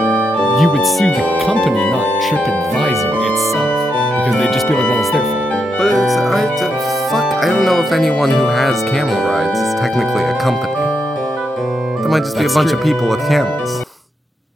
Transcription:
Already playing: A2 A3 A4 D5 G5
0.00 A2
0.36 G2 A5
0.76 F#2 A5
0.98 F#5
1.12 E2 C4 G4 C5 G5
1.16 E2 C5
1.56 F#2 A5
1.76 B5
1.96 G2 C5 A5
2.35 E2 G5
2.70 A3 D4 D5
2.75 D2 D5 F#5
3.14 A2 C6
3.53 D3 B4 B5
3.92 B2 A5
4.13 G5
4.30 C3 A3 D4 A4 D5
4.34 C3 F#5
4.72 G2 B5
5.12 D2 A4 A5
5.51 G2 G5
5.73 F#5
5.88 B2 B3 D4 B4 D5 G5
5.92 B2
6.31 D3 G5
6.52 F#5
6.71 C3 G4 G5
7.10 D3 A5
7.31 G5
7.46 A3 E4 C5
7.50 C3 A4 F#5
7.89 C4 E5
8.24 A3 F#4 C5
8.28 D3 A4 D5
8.70 A2 F#5
9.08 G2 G4 B4 G5
9.52 A2
9.94 B2 B4
10.34 C3 C5
10.74 D3 D5
11.15 C3 D5
11.36 B4
11.56 B2 C5
11.96 A2 D5
12.18 E5
12.35 G2 G4 B4 D5
12.78 B2 B4
13.19 D3 E5
13.59 B2 D5
13.80 F#5

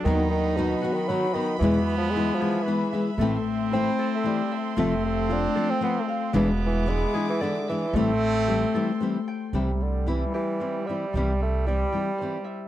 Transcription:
Already playing: A3 D4 F#4 A4 D5
0.04 D#2 D#3 F#3 B3 D#4 F#4 D#5 B5
0.30 D#3
0.56 B2 D#3 B3 D#4 F#4
0.82 D#3 B3 D#4 F#4
0.93 D#3
1.08 D#3 F#3 B3 D#4 F#4 B4
1.33 D#3 B3 D#4 F#4 D#5
1.59 E2 E3 G#3 B3 G#4 E5
1.63 B2 E3 G#3 B3 E4
1.97 F3
2.10 G#3 E4
2.16 E3 G#3 B3 E4
2.35 F3
2.40 E3 G#3 B3 E4 G#4
2.62 E3 B4
2.67 E3 G#3 B3 E4
2.93 E3 G#3 B3 E4 E5
3.18 A1 A2 E3 A3 C4 E4 A4 C6
3.71 E3 A3 C4 E4
3.75 C4
3.99 A4
4.15 A3
4.24 E3 G3 A3 C4 E4 C5
4.52 E5
4.76 F1 F2 C3 F3 A3 C4 F4 F5
5.05 A3
5.29 F3 A3 C4 D4 F4
5.55 F3 A3 C4 F4 A4
5.70 C4
5.81 F3 A3 B3 C4 F4 C5
6.09 F5
6.32 E1 E2 B2 E3 G#3 B3 D4 E4 G#4 E5 D6
6.66 E3
6.86 E3 G#3 D4 E4
7.14 E3 G#3 D4 E4 G#4
7.29 E3
7.41 D3 E3 G#3 D4 E4 D5
7.68 E3 G#3 D4 E4 E5
7.90 A1 C4 A4 G5 C6
7.94 A2 E3 G3 A3 C4 E4
8.47 E3 G3 C4 E4 G4
8.74 E3 G3 C4 E4 A4
9.00 E3 G3 C4 E4 C5
9.28 G5
9.53 C2 C3 E3 G3 C4 E4
9.81 D3 C4
10.06 E3 G3 C4 E4
10.34 E3 G4
10.60 E3 G3 C4 E4 C5
10.87 E3 G3 C4 E4 E5
11.13 C2 C3 E3 G3
11.17 C4 E4
11.40 A3 C4
11.67 E3 G3 C4 E4
11.92 E3 G3 C4 E4 G4
12.18 E3 G3 C5
12.22 C4 E4
12.44 E5

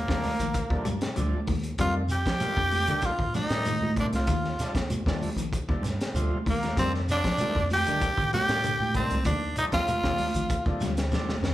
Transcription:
Already playing: A#3 A#4
0.07 D#2 D#3 F3 G3 A3 D4, kick, snare
0.24 snare, open hi-hat, high conga, shekere
0.39 A#1 D#3, closed hi-hat, shekere
0.54 kick, closed hi-hat, shekere
0.70 D#2 F3 G3 A3 D4, kick, low conga
0.85 G2 G3, closed hi-hat, high conga, shekere
1.01 snare, closed hi-hat, shekere
1.16 D2 F3 G3 A3 D4, closed hi-hat, high conga, shekere
1.33 high conga
1.47 D#2 D#3, kick, open hi-hat, high conga, shekere
1.63 closed hi-hat
1.78 F2 D#3 G3 A3 D4 F4 F5, kick, closed hi-hat, low conga, shekere
2.09 G4 G5, closed hi-hat, shekere
2.25 F3, kick, snare, closed hi-hat, shekere
2.40 D#3 G3 A3 F4, closed hi-hat, high conga, shekere
2.57 F2 D3, kick
2.71 open hi-hat, high conga, shekere
2.87 D3 D#3 G3 A3 D4, closed hi-hat, low conga, shekere
3.02 F4, muted fingered electric bass stroke, kick, closed hi-hat, shekere
3.06 F5
3.19 A2, kick, low conga
3.34 F3 D#4, snare, closed hi-hat, high conga, shekere
3.39 D#5
3.50 A2 D#3 G3 A3 D4, snare, closed hi-hat, shekere
3.65 D#3, closed hi-hat, high conga, shekere
3.81 A2, high conga
3.96 C3 D#3 G3 A3 C4 D4, kick, closed hi-hat, shekere
4.01 D5
4.13 C2 F4 F5, snare, closed hi-hat, high conga
4.27 D#2 D#3, kick, closed hi-hat, low conga, shekere
4.44 snare
4.59 F3 G3 A3 D4, snare, closed hi-hat, shekere
4.74 D#2 F3, kick, snare, closed hi-hat, shekere
4.90 closed hi-hat, high conga, shekere
5.06 D#2 D#3 F3 G3 A3 D4, kick, snare
5.22 open hi-hat, high conga, shekere
5.36 A#1 D#3, closed hi-hat, shekere
5.53 kick, closed hi-hat, shekere
5.68 D#2 F3 G3 A3 D4, kick, low conga
5.83 G2, snare, closed hi-hat, high conga, shekere
6.01 snare, closed hi-hat, shekere
6.14 D2 F3 G3 A3 F4, closed hi-hat, high conga, shekere
6.31 high conga
6.46 D#2 D#3 A#3 A#4, kick, open hi-hat, high conga, shekere
6.63 snare, closed hi-hat, high conga
6.77 F2 D#3 G3 A3 C4 D4 C5, kick, closed hi-hat, low conga, shekere
6.94 snare
7.09 D4 D5, snare, closed hi-hat, shekere
7.24 F3, kick, snare, closed hi-hat, shekere
7.38 D#3 G3 A3 C4, closed hi-hat, high conga, shekere
7.55 F2 D3, kick
7.69 open hi-hat, high conga, shekere
7.73 G4 G5
7.86 D3 D#3 G3 A3 D4, closed hi-hat, low conga, shekere
8.01 muted fingered electric bass stroke, kick, closed hi-hat, shekere
8.17 A2, kick, low conga
8.33 F3 G4 G5, snare, closed hi-hat, high conga, shekere
8.48 A2 D#3 G3 A3 D4, snare, closed hi-hat, shekere
8.64 D3, closed hi-hat, shekere
8.80 A2, high conga
8.94 C3 D#3 G3 A3 C4 D4 C5, kick, closed hi-hat, high conga, shekere
9.10 C2, closed hi-hat, high conga
9.24 D#2 F3 D4 D5, kick, closed hi-hat, low conga, shekere
9.56 F3 G3 A3 D4 D#4 D#5, closed hi-hat, shekere
9.72 D#2 F3 F4 F5, kick, snare, closed hi-hat, shekere
9.88 closed hi-hat, high conga, shekere
10.04 D#2 D#3 F3 G3 A3 D4, kick, snare
10.18 open hi-hat, high conga, shekere
10.34 A#1 D#3, closed hi-hat, low conga, shekere
10.50 kick, closed hi-hat, shekere
10.66 D#2 F3 G3 A3 D4, kick, low conga
10.81 D2 G3, snare, closed hi-hat, high conga, shekere
10.97 snare, closed hi-hat, shekere
11.11 D#2 F3 G3 A3 D4, snare, high conga, shekere
11.29 snare, high conga
11.43 F2 D#3, snare, shekere

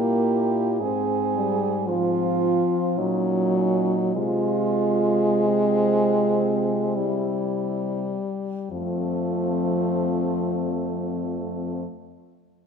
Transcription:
Already playing: A#2 A#3 E4 G4
0.81 G#2 C4 G#4
1.35 G3
1.88 F3 C4 F4
2.98 A#2 F#3 C#4 D#4
3.56 C#4 D#4
4.16 C3 G#3 F4
5.48 C4
6.95 G3 E4
8.70 F2 F3 A3 C4

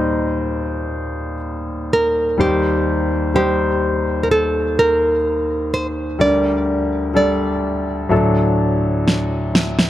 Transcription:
Already playing: D#2 A#2 G3 D#4 C5 D5 D#5
1.93 A#4
2.38 D#2 D#3 G3 D#4 G4 C5
3.34 G3 D#4 G4 C5
4.23 A#4
4.31 A4
4.79 A#4
5.74 C5
6.19 D2 D3 G3 D4 A#4 D5
7.14 G3 D4 A4 D5
8.09 D2 A2 F#3 D4 A4
9.08 snare
9.55 snare
9.79 snare

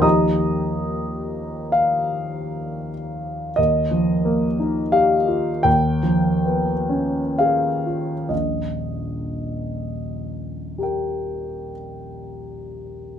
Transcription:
Already playing: D#2
0.00 F3 A#3 D#4 G4 D#5 A#5 D#6
1.72 F5
3.56 D#2 D#5
3.91 F3
4.25 A#3
4.59 D#4
4.92 G4 F5
5.28 F4
5.63 D#2 G5
6.03 F3
6.46 B3
6.89 C#4
7.38 G#4 F5
7.86 F4
8.29 D#1 A#1 D#5
10.78 G4 A#4
10.83 G5

